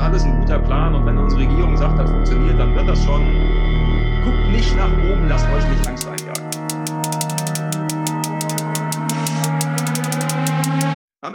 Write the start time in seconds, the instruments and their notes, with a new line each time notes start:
Already playing: detuned saw bass D#1, synth drone D#3 A#3 D#4
0.35 detuned saw bass D#1, synth drone F#4
5.15 swell
5.84 synth drone D#3 A#3 D#4, closed hi-hat, riser
6.01 closed hi-hat
6.18 closed hi-hat
6.35 closed hi-hat
6.52 closed hi-hat
6.70 closed hi-hat
6.87 closed hi-hat
7.04 closed hi-hat
7.12 closed hi-hat
7.21 closed hi-hat
7.30 closed hi-hat
7.38 closed hi-hat
7.47 closed hi-hat
7.55 closed hi-hat
7.72 closed hi-hat
7.90 closed hi-hat
8.07 closed hi-hat
8.24 closed hi-hat
8.41 closed hi-hat
8.49 closed hi-hat
8.58 synth drone C#4, closed hi-hat
8.75 closed hi-hat
8.92 closed hi-hat
9.09 closed hi-hat
9.27 closed hi-hat
9.44 closed hi-hat
9.61 closed hi-hat
9.78 closed hi-hat
9.87 closed hi-hat
9.95 closed hi-hat
10.04 closed hi-hat
10.12 closed hi-hat
10.21 closed hi-hat
10.29 closed hi-hat
10.47 closed hi-hat
10.64 closed hi-hat
10.81 closed hi-hat